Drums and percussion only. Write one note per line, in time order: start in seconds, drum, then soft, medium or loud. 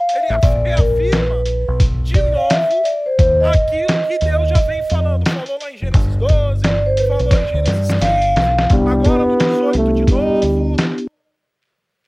0.09 closed hi-hat medium
0.43 kick loud
0.43 closed hi-hat medium
0.77 kick medium
0.77 closed hi-hat medium
1.12 snare loud
1.12 closed hi-hat medium
1.45 closed hi-hat medium
1.80 kick medium
1.80 closed hi-hat loud
2.14 kick medium
2.14 closed hi-hat medium
2.50 snare loud
2.50 closed hi-hat loud
2.71 closed hi-hat medium
2.85 closed hi-hat medium
3.19 kick loud
3.19 closed hi-hat medium
3.53 kick medium
3.53 closed hi-hat medium
3.88 snare loud
3.88 closed hi-hat medium
4.21 closed hi-hat medium
4.55 kick loud
4.55 closed hi-hat loud
4.90 closed hi-hat medium
5.26 snare loud
5.26 closed hi-hat loud
5.46 closed hi-hat soft
5.61 closed hi-hat medium
5.94 kick loud
5.94 closed hi-hat medium
6.29 kick medium
6.29 closed hi-hat medium
6.64 snare loud
6.64 closed hi-hat medium
6.97 closed hi-hat medium
7.20 closed hi-hat soft
7.31 kick loud
7.31 snare medium
7.31 closed hi-hat loud
7.66 snare medium
7.66 closed hi-hat medium
7.90 snare medium
8.02 snare medium
8.02 closed hi-hat loud
8.22 closed hi-hat soft
8.36 snare medium
8.36 closed hi-hat medium
8.58 snare medium
8.70 kick loud
8.70 closed hi-hat medium
9.04 kick medium
9.04 closed hi-hat medium
9.40 snare loud
9.40 closed hi-hat medium
9.73 closed hi-hat medium
10.07 kick loud
10.07 closed hi-hat medium
10.42 closed hi-hat medium
10.78 snare loud
10.78 closed hi-hat medium
10.98 closed hi-hat soft